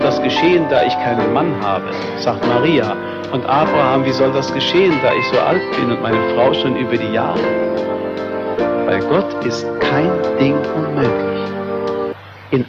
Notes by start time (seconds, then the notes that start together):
Already playing: D2 D3 F#3 G3 C4 D4 D#4 D5
0.03 F#4
0.36 A5, closed hi-hat
0.77 F#5, kick, closed hi-hat
1.17 G1 G2 D3 G3 A3 A#3 D4 G4 D5, kick, closed hi-hat
1.23 A#3
1.62 closed hi-hat
2.01 A#1, kick, closed hi-hat
2.41 G1 G2 D#3 F3 G3 B3 D#4 F4 A#4, snare, closed hi-hat
2.51 B4
2.83 closed hi-hat
3.23 kick, closed hi-hat
3.61 C3 E3 G3 C4
3.65 C2 C4 D4 C5, kick, closed hi-hat
3.73 E4
4.08 closed hi-hat
4.48 E2, kick, closed hi-hat
4.90 G1 A4, snare
5.10 C5
5.32 A4, snare
5.52 G4, mid tom
5.72 snare
6.10 F1 F3 A3 C4 F4 C5, kick, splash
6.54 A3 C4 E4, closed hi-hat
6.95 A1, kick, closed hi-hat
7.33 A1 A2 G3 A3 C4 D#4 F4, snare, closed hi-hat
7.37 A#4
7.44 C5
7.77 C4 D#4 A4, closed hi-hat
8.17 kick, closed hi-hat
8.57 A#1 A#2 F3 A#3 D4 F4 A#4 D5, kick, closed hi-hat
9.01 closed hi-hat
9.41 D2, kick, closed hi-hat
9.80 D2 D3 A3 C4 D4 E4 F#4 A4 C5, snare, closed hi-hat
10.23 closed hi-hat
10.64 G4, kick, closed hi-hat
11.02 G1 G2 G3 A#3 D4 G4 A#4, kick, closed hi-hat
11.07 G4 D5
11.46 A#3 D4 G4, closed hi-hat
11.87 A#1, kick, closed hi-hat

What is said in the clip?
das geschehen, da ich keinen Mann habe, sagt Maria. Und Abraham, wie soll das geschehen, da ich so alt bin und meine Frau schon über die Jahre? Bei Gott ist kein Ding unmöglich. In